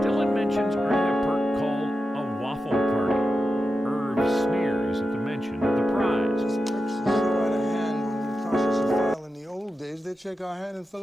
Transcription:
0, 0, Header, 1, 2, 480
1, 0, Start_track
1, 0, Tempo, 724638
1, 850, Time_signature, 4, 2, 24, 8
1, 6054, End_track
2, 0, Start_track
2, 0, Title_t, "Grand piano"
2, 0, Program_c, 0, 0
2, 0, Control_c, 0, 64, 127
2, 0, Note_on_c, 0, 56, 69
2, 0, Note_on_c, 0, 61, 65
2, 0, Note_on_c, 0, 63, 67
2, 0, Note_on_c, 0, 65, 64
2, 0, Note_on_c, 0, 72, 76
2, 106, Note_off_c, 0, 56, 0
2, 109, Note_off_c, 0, 61, 0
2, 112, Note_off_c, 0, 63, 0
2, 114, Note_off_c, 0, 65, 0
2, 117, Note_off_c, 0, 72, 0
2, 128, Note_on_c, 0, 77, 58
2, 132, Note_on_c, 0, 72, 48
2, 357, Note_off_c, 0, 77, 0
2, 359, Note_off_c, 0, 72, 0
2, 364, Note_on_c, 0, 80, 63
2, 373, Note_on_c, 0, 75, 53
2, 499, Note_off_c, 0, 80, 0
2, 504, Note_off_c, 0, 75, 0
2, 507, Note_on_c, 0, 77, 55
2, 508, Note_on_c, 0, 72, 47
2, 597, Note_on_c, 0, 57, 77
2, 601, Note_on_c, 0, 61, 75
2, 603, Note_on_c, 0, 66, 72
2, 612, Note_on_c, 0, 68, 72
2, 617, Control_c, 0, 64, 0
2, 617, Note_on_c, 0, 73, 90
2, 731, Control_c, 0, 64, 127
2, 736, Note_off_c, 0, 77, 0
2, 737, Note_off_c, 0, 72, 0
2, 1496, Note_off_c, 0, 57, 0
2, 1498, Note_off_c, 0, 61, 0
2, 1499, Note_off_c, 0, 66, 0
2, 1504, Note_off_c, 0, 68, 0
2, 1506, Note_off_c, 0, 73, 0
2, 1794, Note_on_c, 0, 57, 71
2, 1798, Note_on_c, 0, 61, 65
2, 1803, Note_on_c, 0, 66, 62
2, 1807, Note_on_c, 0, 68, 65
2, 1815, Note_on_c, 0, 73, 77
2, 2025, Note_off_c, 0, 57, 0
2, 2027, Note_off_c, 0, 61, 0
2, 2030, Note_off_c, 0, 66, 0
2, 2032, Note_off_c, 0, 68, 0
2, 2035, Note_off_c, 0, 73, 0
2, 2036, Note_on_c, 0, 57, 69
2, 2042, Note_on_c, 0, 61, 62
2, 2046, Note_on_c, 0, 66, 58
2, 2052, Note_on_c, 0, 68, 59
2, 2057, Note_on_c, 0, 72, 75
2, 2713, Note_off_c, 0, 57, 0
2, 2716, Note_off_c, 0, 61, 0
2, 2718, Note_off_c, 0, 66, 0
2, 2721, Note_off_c, 0, 68, 0
2, 2723, Note_off_c, 0, 72, 0
2, 2761, Note_on_c, 0, 57, 75
2, 2764, Note_on_c, 0, 61, 69
2, 2767, Note_on_c, 0, 65, 67
2, 2774, Note_on_c, 0, 68, 66
2, 2776, Note_on_c, 0, 71, 80
2, 2779, Control_c, 0, 64, 0
2, 2883, Control_c, 0, 64, 127
2, 3659, Note_off_c, 0, 57, 0
2, 3661, Note_off_c, 0, 61, 0
2, 3662, Note_off_c, 0, 65, 0
2, 3665, Note_off_c, 0, 68, 0
2, 3667, Note_off_c, 0, 71, 0
2, 3718, Note_on_c, 0, 57, 65
2, 3722, Note_on_c, 0, 61, 67
2, 3726, Note_on_c, 0, 65, 63
2, 3730, Note_on_c, 0, 68, 64
2, 3734, Note_on_c, 0, 71, 72
2, 3947, Note_off_c, 0, 57, 0
2, 3948, Note_off_c, 0, 61, 0
2, 3952, Note_off_c, 0, 65, 0
2, 3953, Note_off_c, 0, 68, 0
2, 3956, Note_off_c, 0, 71, 0
2, 3957, Note_on_c, 0, 57, 62
2, 3958, Note_on_c, 0, 61, 59
2, 3965, Note_on_c, 0, 65, 58
2, 3972, Note_on_c, 0, 68, 61
2, 3974, Note_on_c, 0, 71, 75
2, 4634, Note_off_c, 0, 57, 0
2, 4635, Note_off_c, 0, 61, 0
2, 4638, Note_off_c, 0, 65, 0
2, 4642, Note_off_c, 0, 68, 0
2, 4643, Note_off_c, 0, 71, 0
2, 4675, Note_on_c, 0, 56, 59
2, 4679, Note_on_c, 0, 61, 67
2, 4685, Note_on_c, 0, 66, 69
2, 4692, Note_on_c, 0, 68, 70
2, 4695, Note_on_c, 0, 73, 82
2, 4700, Control_c, 0, 64, 0
2, 4717, Note_on_c, 0, 57, 73
2, 4733, Note_off_c, 0, 56, 0
2, 4826, Control_c, 0, 64, 127
2, 5579, Note_off_c, 0, 61, 0
2, 5582, Note_off_c, 0, 66, 0
2, 5586, Note_off_c, 0, 68, 0
2, 5587, Note_off_c, 0, 73, 0
2, 5598, Note_off_c, 0, 57, 0
2, 5643, Note_on_c, 0, 57, 67
2, 5646, Note_on_c, 0, 61, 63
2, 5651, Note_on_c, 0, 66, 62
2, 5656, Note_on_c, 0, 68, 63
2, 5659, Note_on_c, 0, 73, 78
2, 5871, Note_off_c, 0, 57, 0
2, 5873, Note_off_c, 0, 61, 0
2, 5875, Note_off_c, 0, 66, 0
2, 5878, Note_off_c, 0, 68, 0
2, 5879, Note_off_c, 0, 73, 0
2, 5888, Note_on_c, 0, 57, 64
2, 5891, Note_on_c, 0, 61, 58
2, 5896, Note_on_c, 0, 66, 61
2, 5902, Note_on_c, 0, 68, 65
2, 5908, Note_on_c, 0, 72, 57
2, 5949, Note_on_c, 0, 73, 70
2, 5950, Note_off_c, 0, 72, 0
2, 6054, Note_off_c, 0, 57, 0
2, 6054, Note_off_c, 0, 61, 0
2, 6054, Note_off_c, 0, 66, 0
2, 6054, Note_off_c, 0, 68, 0
2, 6054, Note_off_c, 0, 73, 0
2, 6054, End_track
0, 0, End_of_file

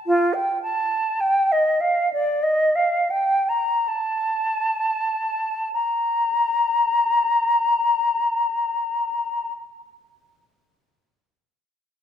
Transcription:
0, 0, Header, 1, 2, 480
1, 0, Start_track
1, 0, Key_signature, -2, "major"
1, 0, Tempo, 1138520
1, 19, Time_signature, 4, 2, 24, 8
1, 500, Tempo, 1237113
1, 980, Tempo, 1445783
1, 1460, Tempo, 1869159
1, 1940, Tempo, 1600000
1, 3380, Tempo, 1530612
1, 3845, End_track
2, 0, Start_track
2, 0, Title_t, "Flute"
2, 0, Program_c, 0, 73
2, 27, Note_on_c, 0, 65, 70
2, 141, Note_on_c, 0, 79, 47
2, 147, Note_off_c, 0, 65, 0
2, 256, Note_off_c, 0, 79, 0
2, 262, Note_on_c, 0, 81, 60
2, 506, Note_on_c, 0, 79, 58
2, 511, Note_off_c, 0, 81, 0
2, 628, Note_on_c, 0, 75, 52
2, 634, Note_off_c, 0, 79, 0
2, 739, Note_on_c, 0, 77, 53
2, 745, Note_off_c, 0, 75, 0
2, 859, Note_off_c, 0, 77, 0
2, 866, Note_on_c, 0, 74, 51
2, 982, Note_on_c, 0, 75, 55
2, 987, Note_off_c, 0, 74, 0
2, 1089, Note_on_c, 0, 77, 47
2, 1094, Note_off_c, 0, 75, 0
2, 1205, Note_on_c, 0, 79, 51
2, 1210, Note_off_c, 0, 77, 0
2, 1333, Note_on_c, 0, 82, 47
2, 1338, Note_off_c, 0, 79, 0
2, 1462, Note_on_c, 0, 81, 47
2, 1466, Note_off_c, 0, 82, 0
2, 1937, Note_off_c, 0, 81, 0
2, 1938, Note_on_c, 0, 82, 50
2, 3075, Note_off_c, 0, 82, 0
2, 3845, End_track
0, 0, End_of_file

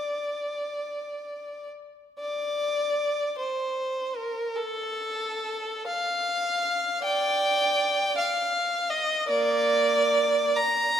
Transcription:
0, 0, Header, 1, 2, 480
1, 0, Start_track
1, 0, Key_signature, -2, "major"
1, 0, Tempo, 1001669
1, 527, Tempo, 1088929
1, 1006, Time_signature, 6, 3, 24, 8
1, 1007, Tempo, 790514
1, 2447, Tempo, 855920
1, 3407, Tempo, 749064
1, 5327, Tempo, 837989
1, 6318, End_track
2, 0, Start_track
2, 0, Title_t, "Violin"
2, 0, Program_c, 0, 40
2, 0, Note_on_c, 0, 74, 60
2, 787, Note_off_c, 0, 74, 0
2, 1012, Note_on_c, 0, 74, 74
2, 1705, Note_off_c, 0, 74, 0
2, 1731, Note_on_c, 0, 72, 62
2, 2205, Note_on_c, 0, 70, 66
2, 2211, Note_off_c, 0, 72, 0
2, 2443, Note_on_c, 0, 69, 81
2, 2444, Note_off_c, 0, 70, 0
2, 3176, Note_off_c, 0, 69, 0
2, 3181, Note_on_c, 0, 77, 90
2, 3885, Note_off_c, 0, 77, 0
2, 3899, Note_on_c, 0, 74, 78
2, 3899, Note_on_c, 0, 79, 97
2, 4590, Note_off_c, 0, 74, 0
2, 4602, Note_off_c, 0, 79, 0
2, 4624, Note_on_c, 0, 77, 82
2, 5089, Note_on_c, 0, 75, 83
2, 5090, Note_off_c, 0, 77, 0
2, 5328, Note_off_c, 0, 75, 0
2, 5336, Note_on_c, 0, 58, 80
2, 5337, Note_on_c, 0, 74, 98
2, 6042, Note_off_c, 0, 58, 0
2, 6051, Note_off_c, 0, 74, 0
2, 6071, Note_on_c, 0, 82, 92
2, 6318, Note_off_c, 0, 82, 0
2, 6318, End_track
0, 0, End_of_file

